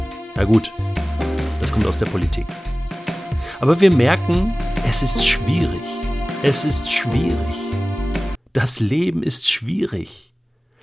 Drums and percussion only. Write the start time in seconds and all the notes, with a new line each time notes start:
0.11 closed hi-hat
0.36 kick
0.54 closed hi-hat
0.96 snare, closed hi-hat
1.21 snare, closed hi-hat
1.38 snare, closed hi-hat
1.63 snare, closed hi-hat
1.80 snare, closed hi-hat
2.05 snare, closed hi-hat
2.22 kick, closed hi-hat
2.49 snare
2.65 closed hi-hat
2.91 snare
3.07 snare, closed hi-hat
3.32 kick
3.49 closed hi-hat
3.91 closed hi-hat
4.16 closed hi-hat
4.33 kick, closed hi-hat
4.60 snare
4.76 snare, closed hi-hat
5.18 snare, closed hi-hat
5.60 kick, closed hi-hat
6.03 closed hi-hat
6.29 snare
6.45 snare, closed hi-hat
6.70 kick
6.87 closed hi-hat
7.12 kick
7.30 closed hi-hat
7.72 closed hi-hat
8.14 snare, closed hi-hat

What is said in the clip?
Ja gut, das kommt aus der Politik. Aber wir merken, es ist schwierig. Es ist schwierig. Das Leben ist schwierig.